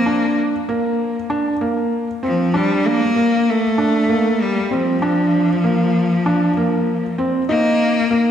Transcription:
0, 0, Header, 1, 3, 480
1, 0, Start_track
1, 0, Tempo, 618557
1, 58, Time_signature, 4, 2, 24, 8
1, 6447, End_track
2, 0, Start_track
2, 0, Title_t, "Felt piano"
2, 0, Program_c, 0, 0
2, 48, Note_on_c, 0, 62, 78
2, 404, Note_off_c, 0, 62, 0
2, 533, Note_on_c, 0, 58, 76
2, 887, Note_off_c, 0, 58, 0
2, 1008, Note_on_c, 0, 62, 79
2, 1188, Note_off_c, 0, 62, 0
2, 1251, Note_on_c, 0, 58, 70
2, 1606, Note_off_c, 0, 58, 0
2, 1729, Note_on_c, 0, 60, 69
2, 1909, Note_off_c, 0, 60, 0
2, 1971, Note_on_c, 0, 62, 80
2, 2326, Note_off_c, 0, 62, 0
2, 2453, Note_on_c, 0, 58, 80
2, 2807, Note_off_c, 0, 58, 0
2, 2935, Note_on_c, 0, 62, 80
2, 3112, Note_off_c, 0, 62, 0
2, 3174, Note_on_c, 0, 58, 68
2, 3528, Note_off_c, 0, 58, 0
2, 3655, Note_on_c, 0, 60, 75
2, 3832, Note_off_c, 0, 60, 0
2, 3896, Note_on_c, 0, 62, 80
2, 4249, Note_off_c, 0, 62, 0
2, 4377, Note_on_c, 0, 58, 72
2, 4730, Note_off_c, 0, 58, 0
2, 4858, Note_on_c, 0, 62, 79
2, 5034, Note_off_c, 0, 62, 0
2, 5099, Note_on_c, 0, 58, 69
2, 5451, Note_off_c, 0, 58, 0
2, 5574, Note_on_c, 0, 60, 70
2, 5752, Note_off_c, 0, 60, 0
2, 5812, Note_on_c, 0, 63, 85
2, 6166, Note_off_c, 0, 63, 0
2, 6292, Note_on_c, 0, 58, 78
2, 6447, Note_off_c, 0, 58, 0
2, 6447, End_track
3, 0, Start_track
3, 0, Title_t, "Cello"
3, 0, Program_c, 1, 42
3, 0, Note_on_c, 1, 58, 95
3, 293, Note_off_c, 1, 58, 0
3, 1745, Note_on_c, 1, 53, 84
3, 1983, Note_on_c, 1, 55, 91
3, 1994, Note_off_c, 1, 53, 0
3, 2225, Note_on_c, 1, 58, 103
3, 2237, Note_off_c, 1, 55, 0
3, 2706, Note_on_c, 1, 57, 101
3, 2717, Note_off_c, 1, 58, 0
3, 3432, Note_on_c, 1, 55, 91
3, 3443, Note_off_c, 1, 57, 0
3, 3672, Note_on_c, 1, 53, 82
3, 3684, Note_off_c, 1, 55, 0
3, 5585, Note_off_c, 1, 53, 0
3, 5813, Note_on_c, 1, 58, 100
3, 6447, Note_off_c, 1, 58, 0
3, 6447, End_track
0, 0, End_of_file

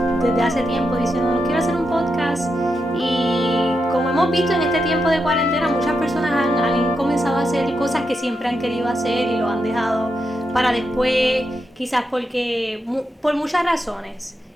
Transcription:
0, 0, Header, 1, 6, 480
1, 0, Start_track
1, 0, Key_signature, -1, "major"
1, 0, Tempo, 624350
1, 394, Time_signature, 4, 2, 24, 8
1, 2800, Tempo, 659341
1, 4720, Tempo, 710900
1, 5680, Tempo, 738916
1, 9027, End_track
2, 0, Start_track
2, 0, Title_t, "Trumpet"
2, 0, Program_c, 0, 56
2, 0, Note_on_c, 0, 72, 53
2, 161, Note_on_c, 0, 76, 60
2, 173, Note_off_c, 0, 72, 0
2, 401, Note_on_c, 0, 74, 57
2, 413, Note_off_c, 0, 76, 0
2, 862, Note_off_c, 0, 74, 0
2, 866, Note_on_c, 0, 74, 66
2, 1340, Note_off_c, 0, 74, 0
2, 1344, Note_on_c, 0, 70, 55
2, 1817, Note_off_c, 0, 70, 0
2, 1831, Note_on_c, 0, 65, 58
2, 2308, Note_on_c, 0, 69, 71
2, 2320, Note_off_c, 0, 65, 0
2, 3022, Note_off_c, 0, 69, 0
2, 3026, Note_on_c, 0, 72, 62
2, 3256, Note_off_c, 0, 72, 0
2, 3260, Note_on_c, 0, 72, 71
2, 3853, Note_off_c, 0, 72, 0
2, 3976, Note_on_c, 0, 76, 78
2, 4220, Note_on_c, 0, 74, 68
2, 4231, Note_off_c, 0, 76, 0
2, 4543, Note_off_c, 0, 74, 0
2, 4714, Note_on_c, 0, 74, 78
2, 5155, Note_off_c, 0, 74, 0
2, 5184, Note_on_c, 0, 70, 63
2, 5677, Note_on_c, 0, 65, 50
2, 5686, Note_off_c, 0, 70, 0
2, 6174, Note_off_c, 0, 65, 0
2, 6178, Note_on_c, 0, 65, 44
2, 8203, Note_off_c, 0, 65, 0
2, 9027, End_track
3, 0, Start_track
3, 0, Title_t, "Flugelhorn"
3, 0, Program_c, 1, 56
3, 0, Note_on_c, 1, 65, 46
3, 373, Note_off_c, 1, 65, 0
3, 388, Note_on_c, 1, 65, 45
3, 857, Note_off_c, 1, 65, 0
3, 873, Note_on_c, 1, 65, 45
3, 1343, Note_off_c, 1, 65, 0
3, 1359, Note_on_c, 1, 65, 47
3, 1824, Note_off_c, 1, 65, 0
3, 1832, Note_on_c, 1, 65, 46
3, 2301, Note_off_c, 1, 65, 0
3, 2311, Note_on_c, 1, 65, 51
3, 3250, Note_off_c, 1, 65, 0
3, 3271, Note_on_c, 1, 65, 54
3, 4002, Note_off_c, 1, 65, 0
3, 4237, Note_on_c, 1, 65, 53
3, 4694, Note_off_c, 1, 65, 0
3, 4728, Note_on_c, 1, 65, 53
3, 5180, Note_off_c, 1, 65, 0
3, 5193, Note_on_c, 1, 65, 48
3, 5674, Note_off_c, 1, 65, 0
3, 5689, Note_on_c, 1, 65, 39
3, 5793, Note_off_c, 1, 65, 0
3, 6177, Note_on_c, 1, 65, 38
3, 8201, Note_off_c, 1, 65, 0
3, 9027, End_track
4, 0, Start_track
4, 0, Title_t, "French horn"
4, 0, Program_c, 2, 60
4, 0, Note_on_c, 2, 60, 40
4, 377, Note_off_c, 2, 60, 0
4, 400, Note_on_c, 2, 58, 39
4, 863, Note_off_c, 2, 58, 0
4, 873, Note_on_c, 2, 58, 37
4, 1343, Note_off_c, 2, 58, 0
4, 1357, Note_on_c, 2, 58, 39
4, 1702, Note_off_c, 2, 58, 0
4, 1833, Note_on_c, 2, 58, 41
4, 2315, Note_on_c, 2, 60, 46
4, 2327, Note_off_c, 2, 58, 0
4, 3266, Note_off_c, 2, 60, 0
4, 3271, Note_on_c, 2, 60, 43
4, 4002, Note_off_c, 2, 60, 0
4, 4229, Note_on_c, 2, 58, 44
4, 4690, Note_off_c, 2, 58, 0
4, 4718, Note_on_c, 2, 58, 48
4, 5175, Note_off_c, 2, 58, 0
4, 5184, Note_on_c, 2, 58, 37
4, 5669, Note_off_c, 2, 58, 0
4, 5680, Note_on_c, 2, 58, 39
4, 5924, Note_off_c, 2, 58, 0
4, 6171, Note_on_c, 2, 57, 39
4, 8196, Note_off_c, 2, 57, 0
4, 9027, End_track
5, 0, Start_track
5, 0, Title_t, "Trombone"
5, 0, Program_c, 3, 57
5, 0, Note_on_c, 3, 53, 43
5, 373, Note_off_c, 3, 53, 0
5, 394, Note_on_c, 3, 53, 39
5, 860, Note_off_c, 3, 53, 0
5, 868, Note_on_c, 3, 53, 40
5, 1341, Note_off_c, 3, 53, 0
5, 1351, Note_on_c, 3, 53, 41
5, 1820, Note_off_c, 3, 53, 0
5, 1828, Note_on_c, 3, 53, 46
5, 2299, Note_off_c, 3, 53, 0
5, 2308, Note_on_c, 3, 53, 50
5, 3248, Note_off_c, 3, 53, 0
5, 3270, Note_on_c, 3, 53, 49
5, 4002, Note_off_c, 3, 53, 0
5, 4228, Note_on_c, 3, 53, 52
5, 4690, Note_off_c, 3, 53, 0
5, 4716, Note_on_c, 3, 53, 51
5, 5174, Note_off_c, 3, 53, 0
5, 5180, Note_on_c, 3, 53, 46
5, 5667, Note_off_c, 3, 53, 0
5, 5679, Note_on_c, 3, 53, 37
5, 5924, Note_off_c, 3, 53, 0
5, 6173, Note_on_c, 3, 53, 38
5, 8198, Note_off_c, 3, 53, 0
5, 9027, End_track
6, 0, Start_track
6, 0, Title_t, "Tuba"
6, 0, Program_c, 4, 58
6, 0, Note_on_c, 4, 41, 47
6, 2279, Note_off_c, 4, 41, 0
6, 2312, Note_on_c, 4, 41, 46
6, 5904, Note_off_c, 4, 41, 0
6, 6175, Note_on_c, 4, 41, 40
6, 8200, Note_off_c, 4, 41, 0
6, 9027, End_track
0, 0, End_of_file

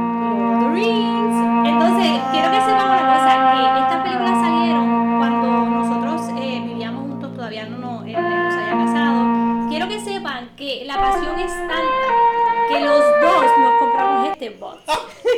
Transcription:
0, 0, Header, 1, 3, 480
1, 0, Start_track
1, 0, Tempo, 748130
1, 794, Time_signature, 4, 2, 24, 8
1, 9201, End_track
2, 0, Start_track
2, 0, Title_t, "Horsehead fiddle"
2, 0, Program_c, 0, 110
2, 0, Note_on_c, 0, 58, 83
2, 545, Note_off_c, 0, 58, 0
2, 549, Note_on_c, 0, 58, 91
2, 1382, Note_on_c, 0, 60, 116
2, 1392, Note_off_c, 0, 58, 0
2, 2600, Note_on_c, 0, 58, 92
2, 2610, Note_off_c, 0, 60, 0
2, 4612, Note_off_c, 0, 58, 0
2, 5222, Note_on_c, 0, 65, 107
2, 5588, Note_on_c, 0, 58, 96
2, 5598, Note_off_c, 0, 65, 0
2, 6458, Note_off_c, 0, 58, 0
2, 7026, Note_on_c, 0, 67, 85
2, 7148, Note_on_c, 0, 65, 84
2, 7158, Note_off_c, 0, 67, 0
2, 7510, Note_off_c, 0, 65, 0
2, 7514, Note_on_c, 0, 72, 96
2, 7755, Note_on_c, 0, 70, 92
2, 7764, Note_off_c, 0, 72, 0
2, 7988, Note_off_c, 0, 70, 0
2, 7992, Note_on_c, 0, 70, 87
2, 8180, Note_on_c, 0, 77, 79
2, 8189, Note_off_c, 0, 70, 0
2, 8234, Note_on_c, 0, 74, 92
2, 8243, Note_off_c, 0, 77, 0
2, 8481, Note_on_c, 0, 72, 111
2, 8490, Note_off_c, 0, 74, 0
2, 8607, Note_on_c, 0, 70, 95
2, 8616, Note_off_c, 0, 72, 0
2, 8959, Note_off_c, 0, 70, 0
2, 8966, Note_on_c, 0, 67, 88
2, 9182, Note_off_c, 0, 67, 0
2, 9201, End_track
3, 0, Start_track
3, 0, Title_t, "Double bass"
3, 0, Program_c, 1, 43
3, 0, Note_on_c, 1, 34, 62
3, 2706, Note_off_c, 1, 34, 0
3, 2710, Note_on_c, 1, 34, 69
3, 6604, Note_off_c, 1, 34, 0
3, 9201, End_track
0, 0, End_of_file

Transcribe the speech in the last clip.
Lord of the Rings. Entonces, quiero que sepan una cosa, que estas películas salieron cuando nosotros eh, vivíamos juntos, todavía no, no él, él no se había casado. Quiero que sepan que la pasión es tanta que los dos nos compramos este box.